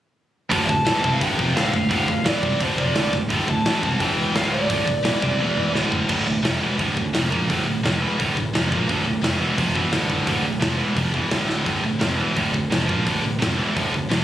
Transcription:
0.51 picked electric bass D1, distorted electric guitar D2 A2 D3, kick, open hi-hat
0.67 picked electric bass D1, distorted electric guitar D2 A2, lead electric guitar A5, kick
0.85 picked electric bass E1, distorted electric guitar E2 B2 E3, snare, open hi-hat
1.04 picked electric bass C2, distorted electric guitar C3 G3 C4, kick
1.14 lead electric guitar F5
1.20 picked electric bass D1, distorted electric guitar D2 A2 D3, lead electric guitar G5, kick, open hi-hat
1.37 picked electric bass F1, distorted electric guitar F2 C3 F3, kick
1.55 picked electric bass D1, distorted electric guitar D2 A2 D3, lead electric guitar F5, snare, open hi-hat
1.73 picked electric bass D1, distorted electric guitar D2 A2, lead electric guitar F5, kick
1.90 picked electric bass D1, distorted electric guitar D2 A2 D3, kick, open hi-hat
2.08 picked electric bass D1, distorted electric guitar D2 A2, kick
2.24 picked electric bass E1, distorted electric guitar E2 B2 E3, lead electric guitar D5, snare, open hi-hat
2.43 picked electric bass C2, distorted electric guitar C3 G3 C4, kick
2.60 picked electric bass D1, distorted electric guitar D2 A2 D3, lead electric guitar C5, kick, open hi-hat
2.78 picked electric bass F1, distorted electric guitar F2 C3 F3, lead electric guitar D5, kick
2.94 picked electric bass D1, distorted electric guitar D2 A2 D3, snare, open hi-hat
3.13 picked electric bass D1, distorted electric guitar D2 A2, kick, snare
3.30 picked electric bass D1, distorted electric guitar D2 A2 D3, kick, open hi-hat
3.48 picked electric bass D1, distorted electric guitar D2 A2, lead electric guitar A5, kick
3.65 picked electric bass E1, distorted electric guitar E2 B2 E3, snare, open hi-hat
3.82 picked electric bass C2, distorted electric guitar C3 G3 C4, kick
3.99 picked electric bass E1, distorted electric guitar E2 B2 E3, lead electric guitar G5, kick, open hi-hat
4.35 picked electric bass D1, distorted electric guitar D2 A2 D3, lead electric guitar F5, snare, open hi-hat
4.53 lead electric guitar D5
4.69 picked electric bass D1, distorted electric guitar D2 A2 D3, kick, open hi-hat
4.86 picked electric bass D1, distorted electric guitar D2 A2, kick
5.03 picked electric bass E1, distorted electric guitar E2 B2 E3, snare, open hi-hat
5.21 picked electric bass C2, distorted electric guitar C3 G3 C4, kick
5.38 picked electric bass E1, distorted electric guitar E2 B2 E3, high tom
5.57 mid tom
5.73 picked electric bass D1, distorted electric guitar D2 A2 D3, snare
5.92 kick
6.09 picked electric bass D1, distorted electric guitar D2 A2 D3, kick, crash
6.25 picked electric bass D1, distorted electric guitar D2 A2
6.43 picked electric bass F1, distorted electric guitar F2 C3 F3, snare, open hi-hat
6.61 picked electric bass E1, distorted electric guitar E2 B2 E3
6.79 picked electric bass D1, distorted electric guitar D2 A2 D3, kick, open hi-hat
6.95 picked electric bass D1, distorted electric guitar D2 A2, kick
7.13 picked electric bass F1, distorted electric guitar F2 C3 F3, snare, open hi-hat
7.32 picked electric bass A#1, distorted electric guitar A#2 F3 A#3, kick
7.50 picked electric bass D1, distorted electric guitar D2 A2 D3, kick, open hi-hat
7.66 picked electric bass D1, distorted electric guitar D2 A2
7.83 picked electric bass F1, distorted electric guitar F2 C3 F3, snare, open hi-hat
8.01 picked electric bass E1, distorted electric guitar E2 B2 E3
8.19 picked electric bass D1, distorted electric guitar D2 A2 D3, kick, open hi-hat
8.37 picked electric bass D1, distorted electric guitar D2 A2, kick
8.54 picked electric bass F1, distorted electric guitar F2 C3 F3, snare, open hi-hat
8.70 picked electric bass A#1, distorted electric guitar A#2 F3 A#3, kick
8.87 picked electric bass D1, distorted electric guitar D2 A2 D3, kick, open hi-hat
9.04 picked electric bass D1, distorted electric guitar D2 A2
9.22 picked electric bass F1, distorted electric guitar F2 C3 F3, snare, open hi-hat
9.39 picked electric bass E1, distorted electric guitar E2 B2 E3
9.57 picked electric bass F1, distorted electric guitar F2 C3 F3, kick, open hi-hat
9.74 picked electric bass E1, distorted electric guitar E2 B2 E3, kick
9.91 picked electric bass D1, distorted electric guitar D2 A2 D3, snare, open hi-hat
10.10 kick
10.27 picked electric bass D1, distorted electric guitar D2 A2 D3, kick, open hi-hat
10.43 picked electric bass D1, distorted electric guitar D2 A2
10.60 picked electric bass F1, distorted electric guitar F2 C3 F3, snare, open hi-hat
10.78 picked electric bass E1, distorted electric guitar E2 B2 E3
10.96 picked electric bass F1, distorted electric guitar F2 C3 F3, kick, open hi-hat
11.13 picked electric bass E1, distorted electric guitar E2 B2 E3, kick
11.31 picked electric bass D1, distorted electric guitar D2 A2 D3, snare, open hi-hat
11.50 snare
11.66 picked electric bass D1, distorted electric guitar D2 A2 D3, kick, open hi-hat
11.83 picked electric bass D1, distorted electric guitar D2 A2
12.00 picked electric bass F1, distorted electric guitar F2 C3 F3, snare, open hi-hat
12.18 picked electric bass E1, distorted electric guitar E2 B2 E3
12.35 picked electric bass D1, distorted electric guitar D2 A2 D3, kick, open hi-hat
12.54 picked electric bass D1, distorted electric guitar D2 A2, kick
12.71 picked electric bass F1, distorted electric guitar F2 C3 F3, snare, open hi-hat
12.88 picked electric bass A#1, distorted electric guitar A#2 F3 A#3, kick
13.07 picked electric bass D1, distorted electric guitar D2 A2 D3, kick, open hi-hat
13.23 picked electric bass D1, distorted electric guitar D2 A2
13.41 picked electric bass F1, distorted electric guitar F2 C3 F3, snare, open hi-hat
13.57 picked electric bass E1, distorted electric guitar E2 B2 E3
13.76 picked electric bass D1, distorted electric guitar D2 A2 D3, kick, open hi-hat
13.93 picked electric bass D1, distorted electric guitar D2 A2, kick
14.09 picked electric bass F1, distorted electric guitar F2 C3 F3, snare, open hi-hat

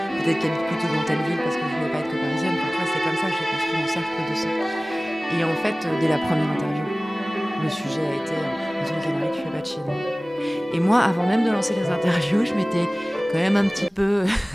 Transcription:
Already playing: upright piano A2 G3 F#4 B4
0.08 upright piano A2, cello A3, synth pluck C4, violin F#4
0.25 synth pluck G4
0.42 upright piano E3, violin E4, synth pluck B4
0.58 synth pluck C4
0.74 upright piano E4, synth pluck E4, violin A4
0.89 synth pluck B4
1.06 upright piano E3, synth pluck C4, violin G4
1.23 synth pluck E4
1.38 cello B3, violin F#4, upright piano B4, synth pluck B4
1.54 synth pluck C4
1.69 upright piano E3, violin E4, synth pluck B4
1.86 synth pluck G4
2.02 upright piano A2, cello C4, synth pluck A4, violin A4
2.18 synth pluck E5
2.35 upright piano E3, synth pluck A5
2.52 synth pluck A4
2.68 upright piano E4, cello F#4, synth pluck C5
2.84 synth pluck A5
3.00 upright piano E3, synth pluck A4
3.16 synth pluck C5
3.31 cello E4, synth pluck A5
3.47 synth pluck A4
3.64 upright piano E3, synth pluck A5
3.80 synth pluck E5
3.94 upright piano A2, cello E4, synth pluck B4
4.11 synth pluck F#5
4.27 upright piano A3, synth pluck A5
4.43 synth pluck B4
4.59 violin G4, synth pluck D5, upright piano F#5
4.75 synth pluck A5
4.90 upright piano A3, violin F#4, synth pluck B4
5.08 synth pluck D5
5.22 cello D4, upright piano D5, synth pluck A5
5.39 synth pluck B4
5.54 upright piano A3, synth pluck A5
5.73 synth pluck F#5
5.87 upright piano A2, cello B3, violin E4, synth pluck G4
6.05 synth pluck D5
6.21 upright piano G3, synth pluck F#5
6.38 synth pluck G4
6.52 cello A3, violin D4, upright piano F#4, synth pluck B4
6.70 synth pluck F#5
6.86 upright piano G3, violin F#4, synth pluck G4
7.02 synth pluck B4
7.18 upright piano D5, synth pluck F#5
7.35 synth pluck G4
7.51 upright piano G3, synth pluck F#5
7.68 synth pluck D5
7.85 upright piano A2, cello G3, synth pluck C4, violin E4
8.03 synth pluck G4
8.20 upright piano E3, synth pluck B4
8.36 synth pluck C4
8.53 synth pluck E4, upright piano E4
8.69 synth pluck B4
8.87 upright piano E3, synth pluck C4
9.04 synth pluck E4
9.22 synth pluck B4, upright piano C5
9.38 synth pluck C4
9.54 upright piano E3, synth pluck B4
9.71 synth pluck G4
9.87 upright piano D2 D5, synth pluck D4, cello F#4, violin F#4
10.04 synth pluck C5
10.21 cello E4, violin B4
10.38 synth pluck D4
10.53 upright piano A2, cello D4, synth pluck F#4
10.71 synth pluck A4
10.87 synth pluck D4
11.19 cello C4, synth pluck A4, violin A4, upright piano F#5
11.35 synth pluck D4
11.52 cello D4, violin B4, synth pluck C5
11.68 synth pluck A4
11.83 upright piano D2 E5, synth pluck D4, cello F#4
12.00 synth pluck C5
12.33 synth pluck D4
12.48 upright piano A3, cello E4, synth pluck F#4, violin C5
12.66 synth pluck A4
12.82 synth pluck D4
13.13 cello D4, synth pluck A4, upright piano B4, violin D5
13.30 synth pluck D4
13.46 cello F#4, synth pluck C5
13.62 synth pluck A4
13.77 upright piano E2, synth pluck C4
13.82 cello E4, upright piano C5

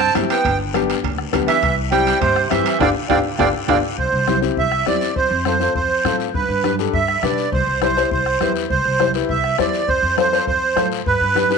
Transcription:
Already playing: tenor saxophone C4, accordion A5
0.00 bombo rim
0.15 upright bass G2, upright piano C4 E4 G4, bombo rim, high conga, high timbale, low timbale, short guiro
0.30 tenor saxophone B3, accordion G5, high timbale, short guiro
0.45 upright bass G1, bombo low, high conga, low conga, high timbale, long guiro
0.74 upright piano B3 D4 G4, bombo rim, high conga, high timbale, short guiro
0.90 high timbale, short guiro
1.04 upright bass D2, bombo low, high conga, low conga, high timbale, long guiro
1.18 bombo rim
1.33 upright bass D2, upright piano B3 D4 G4, bombo rim, high conga, low conga, high timbale, short guiro
1.48 tenor saxophone E3, accordion E5, high timbale, short guiro
1.62 upright bass C2, bombo low, high conga, high timbale, long guiro
1.92 tenor saxophone G3, upright piano C4 E4 G4, accordion G5, bombo rim, high conga, high timbale, short guiro
2.07 high timbale, short guiro
2.20 upright bass G2, tenor saxophone C3, accordion C5, bombo low, high conga, low conga, high timbale, long guiro
2.36 bombo rim
2.50 upright bass G2, tenor saxophone E3, upright piano C4 E4 G4, accordion E5, bombo rim, high conga, high timbale, short guiro
2.66 high timbale, short guiro
2.80 upright bass G1, tenor saxophone D3, upright piano D4 F4 G4, accordion D5 F5 G5, bombo low, low conga, high timbale, long guiro
3.09 upright bass G1, tenor saxophone D3, upright piano D4 F4 G4, accordion D5 F5 G5, bombo low, low conga, high timbale
3.39 upright bass G1, tenor saxophone D3, upright piano D4 F4 G4, accordion D5 F5 G5, bombo low, low conga, high timbale
3.68 upright bass G1, tenor saxophone D3, upright piano D4 F4 G4, accordion D5 F5 G5, bombo low, low conga, high timbale, long guiro
3.98 upright bass C2, accordion C5, bombo low, high conga, long guiro
4.12 upright bass C2
4.27 upright piano C4 E4 G4, bombo rim, high conga, short guiro
4.42 upright piano C4 E4 G4, short guiro
4.57 upright bass C2, accordion E5, bombo low, high conga, long guiro
4.72 bombo rim
4.86 upright piano C4 E4 G4, accordion D5, bombo rim, high conga, short guiro
5.01 short guiro
5.16 upright bass F2, accordion C5, bombo low, high conga, long guiro
5.31 upright bass F2
5.45 upright piano C4 F4 A4, accordion C5, bombo rim, high conga, short guiro
5.60 upright piano C4 F4 A4, short guiro
5.75 upright bass F2, accordion C5, bombo low, high conga, long guiro
6.04 upright bass A2, upright piano C4 F4 A4, bombo rim, high conga, short guiro
6.20 short guiro
6.34 upright bass G2, accordion B4, bombo low, high conga, long guiro
6.49 upright bass G2
6.64 upright piano D4 G4 B4, bombo rim, high conga, short guiro
6.79 upright piano D4 G4 A4, short guiro
6.93 upright bass G2, accordion E5, bombo low, high conga, long guiro
7.08 bombo rim
7.23 upright bass B2, upright piano D4 G4 B4, accordion D5, bombo rim, high conga, short guiro
7.38 short guiro
7.52 upright bass C2, accordion C5, bombo low, high conga, long guiro
7.67 upright bass C2
7.82 upright piano E4 G4 C5, accordion C5, bombo rim, high conga, short guiro
7.97 upright piano E4 G4 C5, short guiro
8.11 upright bass C2, accordion C5, bombo low, high conga, long guiro
8.26 bombo rim
8.40 upright bass E2, upright piano E4 G4 B4, bombo rim, high conga, short guiro
8.56 short guiro
8.70 upright bass C2, accordion C5, bombo low, high conga, long guiro
8.85 upright bass C2
8.99 upright piano E4 G4 C5, bombo rim, high conga, short guiro
9.14 upright piano E4 G4 B4, short guiro
9.29 upright bass C2, accordion E5, bombo low, high conga, long guiro
9.44 bombo rim
9.58 upright bass E2, upright piano E4 G4 C5, accordion D5, bombo rim, high conga, short guiro
9.74 short guiro
9.88 upright bass F2, accordion C5, bombo low, high conga, long guiro
10.03 upright bass F2
10.17 upright piano F4 A4 C5, accordion C5, bombo rim, high conga, short guiro
10.32 upright piano F4 A4 C5, short guiro
10.47 upright bass F2, accordion C5, bombo low, high conga, long guiro
10.76 upright bass A2, upright piano F4 A4 C5, bombo rim, high conga, short guiro
10.92 short guiro
11.06 upright bass G2, accordion B4, bombo low, high conga, long guiro
11.21 upright bass G2
11.35 upright piano D4 G4 B4, bombo rim, high conga, short guiro
11.50 upright piano D4 G4 B4, short guiro

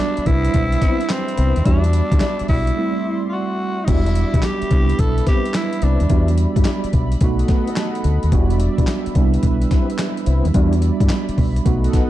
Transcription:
Already playing: analog synth pad G3 D5 E5 B5, tine electric piano G3 B3 D4 F#4, tenor saxophone D4
0.17 muted fingered electric bass stroke, closed hi-hat
0.26 fingered electric bass C2, analog synth pad G3 C4, tine electric piano G3 D4 E4 B4, tenor saxophone E4, kick, closed hi-hat
0.45 closed hi-hat
0.54 fingered electric bass B1, kick, closed hi-hat
0.72 closed hi-hat
0.82 tonewheel organ B3 C4 E4, kick, snare, closed hi-hat
1.01 closed hi-hat
1.09 tenor saxophone C4, snare, clap, closed hi-hat
1.28 closed hi-hat
1.37 fingered electric bass C2, tonewheel organ B3 C4 E4, closed hi-hat
1.56 fingered electric bass D#2, closed hi-hat
1.65 fingered electric bass E2, tine electric piano G3 B3 D4 F#4, tonewheel organ G3 D4 E4, tenor saxophone D4, analog synth pad D5 E5, kick, closed hi-hat
1.84 closed hi-hat
1.93 closed hi-hat
2.12 fingered electric bass D2, tonewheel organ G3 D4 E4, kick, closed hi-hat
2.20 snare, clap, closed hi-hat
2.39 muted fingered electric bass stroke, closed hi-hat
2.48 fingered electric bass B1, tenor saxophone E4, kick, open hi-hat
2.67 closed hi-hat
2.76 tine electric piano G3 A3 C4 E4, analog synth pad D5 C6
3.29 tenor saxophone F4 F#4
3.84 fingered electric bass E1, analog synth pad G3 D5 E5 B5, tonewheel organ G3 D4 E4, tine electric piano G3 B3, tenor saxophone D#4, kick, closed hi-hat, crash
3.89 tine electric piano D4 F#4, tenor saxophone E4
4.06 closed hi-hat
4.15 closed hi-hat
4.34 fingered electric bass B1, tonewheel organ G3 D4 E4, kick, closed hi-hat
4.42 tenor saxophone G4, snare, clap, closed hi-hat
4.62 muted fingered electric bass stroke, closed hi-hat
4.70 fingered electric bass C2, tine electric piano G3 B3 D4 E4, analog synth pad B4 B5, kick, closed hi-hat
4.89 closed hi-hat
4.99 fingered electric bass B1, tenor saxophone A4, kick, closed hi-hat
5.18 closed hi-hat
5.27 tonewheel organ B3 C4 E4, tenor saxophone G4, kick, snare, closed hi-hat
5.45 closed hi-hat
5.54 tenor saxophone E4, snare, clap, closed hi-hat
5.73 closed hi-hat
5.82 fingered electric bass C2, tonewheel organ B3 C4 E4, tenor saxophone D4, closed hi-hat
6.00 fingered electric bass D#2, closed hi-hat
6.09 fingered electric bass E2, tine electric piano G3 B3 D4 F#4, analog synth pad G3 D5, tonewheel organ G3 D4 E4, kick, closed hi-hat
6.28 closed hi-hat
6.38 closed hi-hat
6.56 fingered electric bass G2, tonewheel organ G3 D4 E4, kick, closed hi-hat
6.65 snare, clap, closed hi-hat
6.84 muted fingered electric bass stroke, closed hi-hat
6.93 fingered electric bass B1, kick, closed hi-hat
7.12 closed hi-hat
7.21 fingered electric bass B1, tine electric piano A3 B3 D#4 F#4, analog synth pad A4 D#5 F#5, kick, closed hi-hat
7.39 closed hi-hat
7.48 tonewheel organ A3 B3 D#4, kick, snare, closed hi-hat
7.67 closed hi-hat
7.76 snare, clap, closed hi-hat
7.95 closed hi-hat
8.04 fingered electric bass D2, closed hi-hat
8.23 fingered electric bass D#2, closed hi-hat
8.32 fingered electric bass E1, tonewheel organ G3 D4 E4, analog synth pad G3 D5 E5, tine electric piano G3 B3 D4 F#4, kick, closed hi-hat
8.50 closed hi-hat
8.60 closed hi-hat
8.78 fingered electric bass B1, tonewheel organ G3 D4 E4, kick, closed hi-hat
8.87 snare, clap, closed hi-hat
9.06 muted fingered electric bass stroke, closed hi-hat
9.15 fingered electric bass C2, tine electric piano G3 B3 D4 E4, analog synth pad B4, kick, closed hi-hat
9.34 closed hi-hat
9.43 fingered electric bass B1, kick, closed hi-hat
9.62 closed hi-hat
9.71 tonewheel organ B3 C4 E4, kick, snare, closed hi-hat
9.90 closed hi-hat
9.98 snare, clap, closed hi-hat
10.17 closed hi-hat
10.26 fingered electric bass C2, tonewheel organ B3 C4 E4, closed hi-hat
10.45 fingered electric bass D#2, closed hi-hat
10.54 fingered electric bass E2, tine electric piano G3 B3 D4 F#4, tonewheel organ G3 D4 E4, analog synth pad D5 B5, kick, closed hi-hat
10.73 closed hi-hat
10.82 closed hi-hat
11.00 fingered electric bass G2, tonewheel organ G3 D4 E4, kick, closed hi-hat
11.09 snare, clap, closed hi-hat
11.29 muted fingered electric bass stroke, closed hi-hat
11.38 fingered electric bass B1, kick, open hi-hat
11.56 closed hi-hat
11.65 fingered electric bass B1, tine electric piano A3 B3 D#4 F#4, analog synth pad A4 D#5 F#5, kick, closed hi-hat
11.84 closed hi-hat
11.93 tonewheel organ A3 B3 D#4, kick, snare, closed hi-hat

